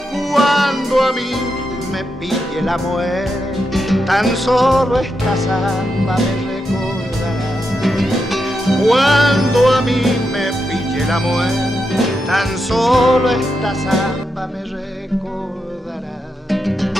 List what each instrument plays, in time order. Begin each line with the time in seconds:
Already playing: fingered electric bass D2, grand piano B3 D4 G4 A4 B4, violin G5
0.14 violin B5
0.35 grand piano B3 D4 G4 A4, snare, closed hi-hat
0.84 violin C6, closed hi-hat
1.31 fingered electric bass C2, grand piano G2 C4 E4 G4 C5, closed hi-hat
1.81 closed hi-hat
2.29 grand piano C4 E4 G4 B4, snare, closed hi-hat
2.77 fingered electric bass C2, grand piano C4 E4 G4 C5, closed hi-hat
3.26 fingered electric bass C2, grand piano C4 E4 G4 C5, kick, closed hi-hat
3.52 snare
3.74 grand piano A5, kick, closed hi-hat
3.99 grand piano G5
4.23 fingered electric bass B1, grand piano C4 E4 G4 B4 E5, snare, closed hi-hat
4.71 fingered electric bass G1, grand piano D5, kick, closed hi-hat
4.95 kick
5.20 fingered electric bass A1, grand piano A2 E3 C4 E4 G4 A4, string section G3 A3 C4 E4, kick, crash
5.68 violin C5, closed hi-hat
5.93 fingered electric bass A1
6.17 grand piano C4 E4 G4 C5, snare, closed hi-hat
6.65 fingered electric bass B1, violin E5, closed hi-hat
7.13 fingered electric bass A1, grand piano C4 E4 G4 A4, violin E5, kick, closed hi-hat
7.39 snare
7.62 closed hi-hat
8.10 grand piano C4 E4 G4 C5, violin G5, snare, closed hi-hat
8.59 closed hi-hat
9.06 fingered electric bass A1, grand piano A2 E3 C4 E4 G4 A4, string section A3, violin A5, closed hi-hat
9.55 closed hi-hat
9.79 fingered electric bass A1
10.03 grand piano C4 E4 G4 A4, violin G5, snare, closed hi-hat
10.52 fingered electric bass G1, closed hi-hat
11.00 fingered electric bass A1, grand piano C4 E4 G4 C5, violin G5, kick, closed hi-hat
11.49 closed hi-hat
11.97 grand piano C4 E4 G4 A4, violin A5, snare, closed hi-hat
12.45 kick, closed hi-hat
12.69 kick
12.93 fingered electric bass G1, grand piano G2 G3 C4 E4 G4 C5, kick, closed hi-hat
13.42 violin C5, closed hi-hat
13.66 fingered electric bass G1
13.90 grand piano C4 E4 G4 D5, snare, closed hi-hat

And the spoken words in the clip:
Cuando a mí me pille la muerte, tan solo esta samba me recordará. Cuando a mí me pille la muerte, tan solo esta samba me recordará.